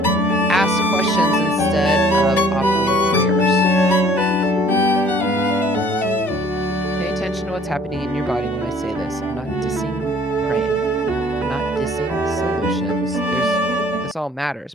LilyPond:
<<
  \new Staff \with { instrumentName = "Violin" } { \time 3/4 \key d \major \tempo 4 = 116 b''8 a''8 d'''4 b''8 a''8 | g''8 a''8 b''8 cis'''8 b''8 cis'''8 | d'''8 a''4 b''8 a''8 r8 | g''8. fis''16 eis''8. e''16 fis''8 e''8 |
d''2~ d''8 r8 | fis''2 g''4 | a''2.~ | a''2. |
a''2. | }
  \new Staff \with { instrumentName = "Grand piano" } { \time 3/4 \key d \major fis,16 d'16 a'16 d'16 a'16 d'16 a'16 g'16 a'16 d'16 a'16 d'16 | e,16 e'16 cis''16 e'16 g'16 cis''16 g'16 fis'16 g'16 e'16 cis''16 g'16 | fis,16 d'16 d''16 d'16 fis'16 d''16 fis'16 e'16 fis'16 d'16 d''16 fis'16 | g,16 d'16 d''16 d'16 gis,16 d'16 d''16 d'16 a,16 e'16 cis''16 e'16 |
d,16 fis'16 d''8 a'16 d''16 a'16 g'16 a'16 fis'16 d''16 a'16 | d,16 fis'16 d''16 fis'16 a'16 d''16 a'16 g'16 d,16 g'16 e''16 g'16 | cis,16 a'16 e''16 a'16 e''16 a'16 e''16 d''16 a'16 a16 e''8 | d,16 a'16 d''16 a'16 d''16 a'8 cis''16 e,16 a'16 cis''16 a'16 |
fis,16 a'16 d''16 a'16 d''16 a'16 d''16 cis''16 a'16 a16 d''16 a'16 | }
  \new Staff \with { instrumentName = "Viola" } { \time 3/4 \key d \major d''4 b'8 a'8 d''4 | cis''2 b'4 | a'4 cis''4 b'8 a'8 | g'4 b'4 a'4 |
fis'2~ fis'8 r8 | \tuplet 3/2 { d'4 fis'8~ fis'8 e'4 } d'8 d'8 | fis'8 e'8 a'2 | \tuplet 3/2 { fis'4 b'8~ b'8 a'4 } g'8 g'8 |
b'8 a'8 d''2 | }
  \new Staff \with { instrumentName = "Cello" } { \time 3/4 \key d \major a4 a2 | g2. | fis2 fis4 | b4 b4 a8 g8 |
fis2~ fis8 r8 | b4 a8 cis'8 b4 | a4 cis'4 a8 cis'8 | b4 a8 fis'8 e'4 |
d'4 b8 a8 b8 a8 | }
>>